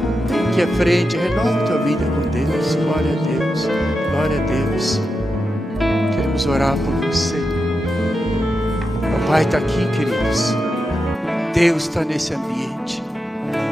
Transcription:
<<
  \new Staff \with { instrumentName = "Alto saxophone" } { \time 4/4 \key bes \minor \tempo 4 = 108 r8 aes'4. c''16 des''16 ees''4 r8 | r16. c''32 bes'4. des''8 c''8 des''8. r16 | r1 | r8 aes'4. c''8 bes'8 a'8. r16 |
r8 aes'4. c''16 des''16 ees''4 r8 | }
  \new Staff \with { instrumentName = "Tine electric piano" } { \time 4/4 \key bes \minor << { r1 | r1 | r2 r16 <c'' ees''>16 f''16 <c'' ees''>8 r8. | r1 |
r1 | } \\ { <aes bes des' f' bes'>4~ <aes bes des' f' bes'>16 r4 r16 <aes bes des' f' bes'>16 r16 <aes bes des' f' bes'>8 <f ges bes des' ees' bes'>8~ | <f ges bes des' ees' bes'>8 r16 <ges bes des' ees' bes'>8. r16 <ges bes des' ees' bes'>8 r16 <ges bes des' ees' bes'>8. r16 <ges bes des' ees' bes'>16 r16 | <ges bes c' f' aes'>4~ <ges bes c' f' aes'>16 r4. r16 <g bes c' e' bes'>8. r16 | <f aes c' ees' aes'>8 r16 <f aes c' ees' aes'>8. r16 <f aes c' ees' aes'>8 r16 <f aes c' ees' aes'>8 r8 <fis a b d' a'>16 r16 |
<aes bes des' f' bes'>4~ <aes bes des' f' bes'>16 r4 r16 <aes bes des' f' bes'>16 r16 <aes bes des' f' bes'>8 <ges bes des' ees' bes'>8 | } >> }
  \new Staff \with { instrumentName = "Fingered electric bass" } { \clef bass \time 4/4 \key bes \minor bes,,8 r16 bes,16 r16 bes,,16 bes,8 r16 bes,,16 bes,8 r8 ees,8 | ees,8 r16 ees16 r16 ees,16 ees8 ees8 r16 ees,16 r16 ges,16 ges,,16 g,,16 | aes,,8 r16 aes,16 r16 aes,,16 aes,8 r16 aes,,16 aes,8 c,8 e,,8 | f,,8 r16 f,16 r16 f,,16 f,8 f,8 r16 aes,,16 b,,16 a,,16 aes,,16 a,,16 |
bes,,8 r16 bes,16 r16 bes,,16 bes,8 r16 bes,,16 bes,8 r8 ees,8 | }
>>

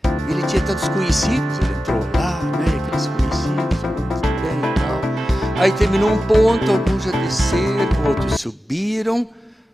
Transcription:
<<
  \new Staff \with { instrumentName = "Clean electric guitar" } { \time 4/4 \key d \dorian \tempo 4 = 114 r1 | r1 | <c' e' a'>8 r16 <c' e' b'>16 <c' e' a'>8 r16 <c' e' a'>16 r8 <c' e' a'>8 r16 <c' e' a'>8 r16 | r16 <c' e' a'>16 <c' e' a'>16 r8. <c' e' a'>8 <c' e' a'>8 r16 <c' e' a'>16 r4 | }
  \new Staff \with { instrumentName = "Clav" } { \time 4/4 \key d \dorian <f c' e'>16 r16 d16 <f c' e'>16 <c' e'>16 d16 <f c' e'>16 r16 d16 <f c' e'>16 <c' e'>16 r8. <f c' e'>16 r16 | <f c' e'>16 r16 d16 <f c' e'>16 d16 r16 <f c' e'>16 <c' e'>16 r16 <f c' e'>16 d16 <f c' e'>16 r16 <f c' e'>16 d16 <f c' e'>16 | <a d' e'>16 r16 <c g>16 <a d' e'>16 r16 <c g>16 <a d' e'>16 r16 <c g>16 <a d' e'>16 <d' e'>16 r8. <a d' e'>16 r16 | <a d' e'>16 r16 <c g>16 <a d' e'>16 <c g>16 r16 <a d' e'>16 <d' e'>16 r16 <a d' e'>16 <c g>16 <a d' e'>16 r16 <a d' e'>16 <c g>16 <a d' e'>16 | }
  \new Staff \with { instrumentName = "Accordion" } { \time 4/4 \key d \dorian d'1 | c'1 | e'1~ | e'1 | }
  \new Staff \with { instrumentName = "Accordion" } { \clef bass \time 4/4 \key d \dorian << { <c a>1~ | <c a>1~ | <c a>1~ | <c a>1 | } \\ { f1~ | f1 | g1~ | g1 | } >> }
  \new Staff \with { instrumentName = "Fingered electric bass" } { \clef bass \time 4/4 \key d \dorian d,8 d8 d,8 d8 d,16 d,16 d8 b,,8 c,8 | d,8 d8 d,8 d8 d,16 d,16 d8 a,,8 b,,8 | c,8 c8 c,8 c8 c,16 c,16 c8 a,,8 b,,8 | c,8 c8 c,8 c8 c,16 c,16 c8 b,,8 c,8 | }
  \new DrumStaff \with { instrumentName = "Drums" } \drummode { \time 4/4 <hh bd>16 hh16 hh16 hh16 <hc bd sn>16 hh16 hh16 hh16 <hh bd>16 hh16 hh16 hh16 <hc bd sn>16 hh16 hh16 hh16 | <hh bd>16 hh16 hh16 hh16 <hc bd sn>16 hh16 hh16 hh16 <hh bd>16 hh16 hh16 hh16 <hc bd sn>16 hh16 hh16 hh16 | <hh bd>16 hh16 hh16 hh16 <hc bd sn>16 hh16 hh16 hh16 <hh bd>16 hh16 hh16 hh16 <hc bd sn>16 hh16 hho16 hh16 | <hh bd>16 hh16 hh16 hh16 <hc bd sn>16 hh16 hh16 hh16 <hh bd>16 hh16 hh16 hh16 <bd sn>16 tommh16 toml16 tomfh16 | }
>>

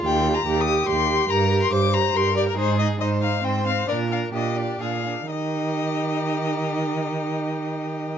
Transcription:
<<
  \new Staff \with { instrumentName = "Violin" } { \time 3/4 \key ees \major \tempo 4 = 134 \tuplet 3/2 { g''4 bes''8~ bes''8 ees'''4 } c'''4 | bes''8. c'''16 d'''8 bes''8 c'''8 d''16 bes'16 | c''8 ees''8 ees''8 f''8 g''8 f''8 | d''8 f''8 ees''8 d''8 f''4 |
ees''2.~ | ees''2. | }
  \new Staff \with { instrumentName = "Violin" } { \time 3/4 \key ees \major f'4 g'2 | bes'4 c''4 bes'4 | aes'4 c''4 c''4 | bes'4 g'4 aes'8 r8 |
g'2.~ | g'2. | }
  \new Staff \with { instrumentName = "Viola" } { \time 3/4 \key ees \major g'8 g'8 g'8 g'8 g'8 g'8 | g'8 g'8 g'8 g'8 g'8 g'8 | ees'8 ees'8 ees'8 ees'8 c'8 c'8 | d'8 d'8 d'8 d'8 d'8 d'8 |
ees'2.~ | ees'2. | }
  \new Staff \with { instrumentName = "Cello" } { \clef bass \time 3/4 \key ees \major ees,4 ees,4 ees,4 | g,4 g,4 g,4 | aes,4 aes,4 aes,4 | bes,4 bes,4 bes,4 |
ees2.~ | ees2. | }
>>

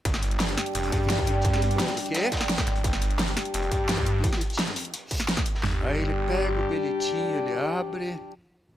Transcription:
<<
  \new Staff \with { instrumentName = "Analog synth pad" } { \time 4/4 \key c \minor \tempo 4 = 172 <g d' d'' g''>1~ | <g d' d'' g''>1~ | <g d' d'' g''>1 | r1 |
<g d' d'' g''>1~ | <g d' d'' g''>1 | }
  \new Staff \with { instrumentName = "Brass ensemble" } { \time 4/4 \key c \minor r4 r16 <g d' g'>16 <g d' g'>2~ <g d' g'>8~ | <g d' g'>4~ <g d' g'>16 <g d' g'>16 <g d' g'>16 r2 r16 | r4 r16 <g d' g'>16 <g d' g'>2~ <g d' g'>8~ | <g d' g'>8 r2. r8 |
<g d' g'>1~ | <g d' g'>1 | }
  \new Staff \with { instrumentName = "Detuned saw bass" } { \clef bass \time 4/4 \key c \minor g,,4. r8 f,,8 g,4.~ | g,4 r2 r8 aes,,8 | g,,4. r8 f,,8 g,4. | r1 |
g,,2. r4 | r1 | }
  \new DrumStaff \with { instrumentName = "Drums" } \drummode { \time 4/4 <hh bd>16 sn16 hh16 hh16 <hh sn>16 hh16 <hh sn>16 hh16 hh16 hh16 <hh bd>8 <hh hho sn>16 bd16 hh8 | <hh bd>16 sn16 hh16 hh16 <hh sn>16 <hh sn>16 <hh hho>16 hh16 <hh sn>16 hh16 <hh bd sn>32 <hh sn>32 <hh sn>16 <hh sn>16 <hh bd sn>16 <hh sn>16 hh16 | <hh bd>16 sn16 hh16 hh16 <hh sn>16 hh16 <hh sn>16 hh16 hh16 hh16 <hh bd>8 <hh hho sn>16 bd16 hh8 | <hh bd>16 sn16 hh16 hh16 <hh sn>16 <hh sn>16 <hh hho>16 hh16 hh8 <hh bd>16 sn16 <hh sn>16 <hh bd sn>16 hh16 sn16 |
<sn tomfh>4 r4 r4 r4 | r4 r4 r4 r4 | }
>>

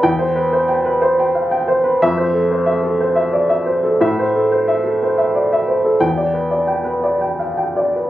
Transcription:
<<
  \new Staff \with { instrumentName = "Upright piano" } { \time 3/4 \key c \major \tempo 4 = 90 << { g''8 r2 r8 | e''8 r2 r8 | e''8 r2 r8 | g''8 r2 r8 | } \\ { r16 c''16 b'16 c''16 g''16 b'16 c''16 g''16 f''16 g''16 c''16 b'16 | r16 c''16 a'16 c''16 e''16 a'16 c''16 e''16 d''16 e''16 c''16 a'16 | r16 c''16 a'16 c''16 e''16 a'16 c''16 e''16 d''16 e''16 c''16 a'16 | r16 d''16 b'16 d''16 g''16 b'16 d''16 g''16 f''16 g''16 d''16 b'16 | } >> }
  \new Staff \with { instrumentName = "Upright piano" } { \clef bass \time 3/4 \key c \major e,2. | f,2. | a,2. | e,2. | }
>>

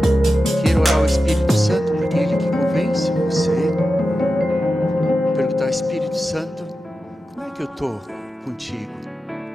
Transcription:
<<
  \new Staff \with { instrumentName = "Vibraphone" } { \time 4/4 \key f \minor \tempo 4 = 144 bes'8. c''16 des''8 c''8 des''8 c''4. | bes'8. c''16 des''8 c''8 des''8 c''4 bes'8 | bes'8. c''16 des''8 c''8 des''8 c''4. | c''2. r4 |
r1 | }
  \new Staff \with { instrumentName = "Felt piano" } { \clef bass \time 4/4 \key f \minor <des f aes f''>8 f8 aes8 des'8 f''8 des8 f8 aes8 | f,8 ees8 f8 aes8 c'8 f,8 ees8 f8 | f,8 ees8 f8 aes8 c'8 f,8 ees8 f8 | <ees f aes c'>1~ |
<ees f aes c'>1 | }
  \new Staff \with { instrumentName = "808-style bass" } { \clef bass \time 4/4 \key f \minor des,4 r8 des,16 des,4.~ des,16 aes,8 | r1 | r1 | r1 |
r1 | }
  \new DrumStaff \with { instrumentName = "Drums" } \drummode { \time 4/4 hh8 hh8 hh8 hh8 <hc hh>8 hh8 hh8 hh8 | r4 r4 r4 r4 | r4 r4 r4 r4 | r4 r4 r4 r4 |
r4 r4 r4 r4 | }
>>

